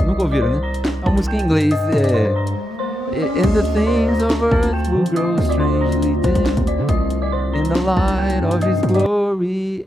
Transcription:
0.00 1.02 C2 loud
0.00 0.30 D#5 medium
0.00 0.29 D#6 loud
0.20 closed hi-hat medium
0.31 0.39 D5 medium
0.31 0.39 D6 medium
0.42 0.58 C5 medium
0.42 0.58 C6 medium
0.63 0.79 A#5 medium
0.63 0.80 A#6 medium
0.74 closed hi-hat medium
0.85 snare loud
0.85 clap medium
1.06 1.51 C2 loud
1.06 1.22 A5 medium
1.06 1.23 A6 medium
1.06 kick medium
1.17 closed hi-hat medium
1.27 1.68 G5 medium
1.27 1.68 G6 medium
1.39 closed hi-hat medium
1.49 1.90 G2 loud
1.61 closed hi-hat medium
1.71 2.02 D#5 medium
1.71 2.02 D#6 loud
1.71 closed hi-hat medium
1.71 riser medium
1.92 2.55 G2 loud
1.92 closed hi-hat soft
1.98 closed hi-hat medium
2.04 2.12 D5 medium
2.04 2.11 D6 medium
2.04 closed hi-hat medium
2.09 closed hi-hat medium
2.14 2.31 C5 medium
2.14 2.30 C6 loud
2.25 cross-stick medium
2.36 2.52 A#5 medium
2.36 2.52 A#6 medium
2.47 closed hi-hat medium
2.79 3.20 C5 medium
2.79 3.19 C6 medium
3.22 3.39 D5 medium
3.22 3.38 D6 medium
3.43 4.47 D2 loud
3.43 6.85 D3 medium
3.43 6.85 A3 medium
3.43 6.85 C4 medium
3.43 6.85 F4 loud
3.43 3.75 D#5 medium
3.43 3.75 D#6 loud
3.43 kick loud
3.43 closed hi-hat medium
3.43 crash loud
3.65 closed hi-hat medium
3.77 3.85 D5 medium
3.77 3.84 D6 medium
3.87 4.03 C5 medium
3.87 4.03 C6 medium
4.08 4.24 A#5 medium
4.08 4.25 A#6 medium
4.20 closed hi-hat medium
4.30 snare loud
4.30 clap medium
4.51 4.96 D2 loud
4.51 4.68 A5 medium
4.51 4.68 A6 medium
4.51 kick loud
4.63 closed hi-hat medium
4.73 5.14 G5 medium
4.73 5.14 G6 medium
4.85 closed hi-hat medium
4.95 5.05 F3 loud
5.06 closed hi-hat medium
5.16 5.48 D#5 medium
5.16 5.47 D#6 loud
5.16 closed hi-hat medium
5.38 6.21 D2 loud
5.38 closed hi-hat soft
5.45 closed hi-hat medium
5.49 5.57 D5 medium
5.49 5.57 D6 medium
5.49 closed hi-hat medium
5.60 5.76 C5 medium
5.60 5.76 C6 loud
5.81 5.97 A#5 medium
5.81 5.98 A#6 medium
5.92 closed hi-hat medium
6.02 closed hi-hat medium
6.24 6.35 D2 loud
6.24 6.65 C5 medium
6.24 6.65 C6 medium
6.24 kick loud
6.24 closed hi-hat medium
6.35 6.56 C2 loud
6.35 kick loud
6.35 closed hi-hat medium
6.46 snare loud
6.46 clap loud
6.57 6.80 D2 loud
6.57 kick loud
6.57 closed hi-hat medium
6.67 6.84 D5 medium
6.67 6.83 D6 medium
6.67 closed hi-hat medium
6.79 6.88 D3 loud
6.89 7.93 C2 loud
6.89 9.06 C3 medium
6.89 9.06 G3 medium
6.89 9.06 A#3 medium
6.89 9.06 D#4 loud
6.89 7.20 D#5 medium
6.89 7.20 D#6 loud
6.89 kick loud
6.89 closed hi-hat medium
7.10 closed hi-hat medium
7.22 7.30 D5 medium
7.22 7.29 D6 medium
7.32 7.49 C5 medium
7.32 7.48 C6 medium
7.53 7.70 A#5 medium
7.53 7.70 A#6 medium
7.65 closed hi-hat medium
7.75 snare loud
7.75 clap medium
7.97 8.41 C2 loud
7.97 8.13 A5 medium
7.97 8.13 A6 medium
7.97 kick loud
8.08 closed hi-hat medium
8.18 8.59 G5 medium
8.18 8.59 G6 medium
8.30 closed hi-hat medium
8.40 8.81 G2 loud
8.51 closed hi-hat medium
8.61 8.93 D#5 medium
8.61 8.93 D#6 loud
8.61 closed hi-hat medium
8.83 9.06 G2 loud
8.83 closed hi-hat soft
8.89 closed hi-hat medium
8.94 9.03 D5 medium
8.94 9.02 D6 medium
8.94 closed hi-hat medium
9.00 closed hi-hat medium

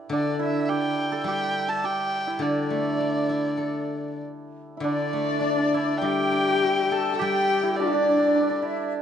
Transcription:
0.00 0.12 D4 soft
0.00 0.39 E4 medium
0.00 0.69 G4 medium
0.09 1.83 D3 medium
0.09 2.42 D4 medium
0.09 0.39 D5 medium
0.39 2.27 E4 medium
0.39 0.71 E5 medium
0.69 1.27 G4 medium
0.69 1.26 G5 medium
1.12 1.68 A4 medium
1.24 2.99 G3 medium
1.24 1.84 G4 medium
1.24 1.70 G5 medium
1.68 4.61 A4 medium
1.68 1.87 A5 medium
1.84 4.98 G4 medium
1.84 2.44 G5 medium
2.27 4.77 E4 medium
2.39 4.20 D3 medium
2.39 4.84 D4 medium
2.39 4.22 D5 medium
2.70 3.90 A3 soft
3.00 4.22 D4 soft
3.29 4.53 E4 soft
3.57 4.82 A4 soft
4.76 5.74 E4 soft
4.76 4.84 E5 soft
4.80 6.61 D3 medium
4.80 6.05 D4 medium
4.80 7.79 D4 medium
4.80 6.06 D5 medium
4.80 5.99 D5 medium
5.13 6.32 A3 soft
5.41 6.30 D4 soft
5.74 6.92 E4 soft
5.74 7.63 E4 medium
5.98 7.20 G3 medium
5.98 7.17 G5 medium
6.02 7.19 G4 medium
6.02 7.21 G4 medium
6.02 6.93 G5 medium
6.32 7.49 D4 soft
6.63 7.79 G4 soft
6.91 7.13 A4 medium
6.91 8.07 A4 soft
6.91 7.24 A5 medium
7.14 9.01 A4 medium
7.14 7.78 G5 medium
7.19 8.93 G3 medium
7.19 9.01 G4 medium
7.19 7.80 G4 medium
7.19 7.77 G5 medium
7.63 8.62 E4 medium
7.76 8.93 D4 medium
7.76 7.87 D4 medium
7.76 8.92 D5 medium
7.76 8.67 D5 medium
7.87 7.94 D4 soft
7.94 8.02 D4 medium
8.03 8.08 D4 soft
8.09 8.14 D4 soft
8.14 8.19 D4 soft
8.19 8.27 D4 soft
8.28 8.34 D4 soft
8.35 8.43 D4 medium
8.43 8.50 D4 soft
8.50 9.01 D4 medium
8.62 9.01 E4 medium
8.62 8.93 E5 medium

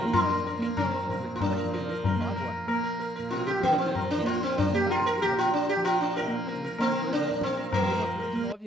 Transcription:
0.00 1.10 A#2 medium
0.00 1.63 F3 medium
0.00 0.05 A#3 medium
0.00 0.13 F4 loud
0.00 0.27 A#4 soft
0.05 0.58 A#3 medium
0.13 0.76 D4 loud
0.13 tabla na medium
0.13 tabla ge medium
0.30 0.45 A#4 soft
0.45 0.61 A#4 soft
0.45 tabla te medium
0.58 2.16 A#3 medium
0.58 0.91 A#4 soft
0.77 1.35 C4 medium
0.77 tabla na medium
0.77 tabla ge medium
0.94 1.09 A#4 soft
1.09 3.19 A#2 medium
1.09 1.39 A#4 soft
1.09 tabla ge medium
1.36 1.41 F4 medium
1.40 2.33 D4 medium
1.40 tabla tin medium
1.40 tabla ge loud
1.57 1.72 A#4 soft
1.63 3.70 F3 medium
1.73 1.88 A#4 soft
1.89 2.04 A#4 soft
2.04 2.19 A#4 soft
2.04 tabla tin medium
2.04 tabla ge medium
2.16 2.67 A#3 medium
2.21 2.36 A#4 soft
2.36 2.67 A#4 soft
2.36 tabla na medium
2.67 4.22 A#3 medium
2.67 2.82 A#4 soft
2.67 tabla na medium
2.84 2.98 A#4 soft
3.00 3.15 A#4 soft
3.16 5.25 A#2 medium
3.16 3.46 A#4 soft
3.31 3.48 F4 medium
3.31 tabla te medium
3.47 3.64 G4 medium
3.47 tabla te medium
3.63 3.74 A#3 medium
3.63 tabla ke medium
3.70 5.76 F3 medium
3.70 3.78 D4 medium
3.78 4.10 C4 medium
3.78 tabla te medium
3.95 4.25 A#4 soft
3.95 tabla tin medium
3.95 tabla ge medium
4.11 4.26 D4 medium
4.22 4.73 A#3 medium
4.22 4.43 F4 medium
4.43 4.58 C4 medium
4.58 4.75 D4 loud
4.58 tabla tin medium
4.58 tabla ge medium
4.73 6.27 A#3 medium
4.73 4.90 G4 loud
4.90 5.06 F4 medium
4.90 tabla na medium
5.06 5.22 A#4 loud
5.22 7.30 A#2 medium
5.22 5.38 G4 loud
5.22 tabla na medium
5.38 5.53 F4 loud
5.54 5.70 D4 medium
5.69 5.86 G4 loud
5.76 7.81 F3 medium
5.85 6.00 F4 loud
5.85 tabla na medium
6.01 6.17 D4 medium
6.16 6.31 A#4 medium
6.16 tabla na medium
6.27 6.79 A#3 medium
6.47 6.63 A#4 soft
6.47 tabla te medium
6.64 6.93 A#4 soft
6.79 8.33 A#3 medium
6.79 7.12 C4 loud
6.79 tabla na medium
6.95 7.24 A#4 soft
7.10 7.43 D4 loud
7.10 tabla te medium
7.27 8.52 A#2 medium
7.27 7.56 A#4 soft
7.41 7.75 C4 loud
7.41 tabla ke medium
7.57 7.86 A#4 soft
7.73 8.03 A#3 medium
7.73 tabla na loud
7.73 tabla ge loud
7.81 8.52 F3 medium
7.87 8.02 A#4 soft
8.04 8.18 A#4 soft
8.19 8.34 A#4 soft
8.33 8.52 A#3 medium
8.33 8.49 A#4 soft

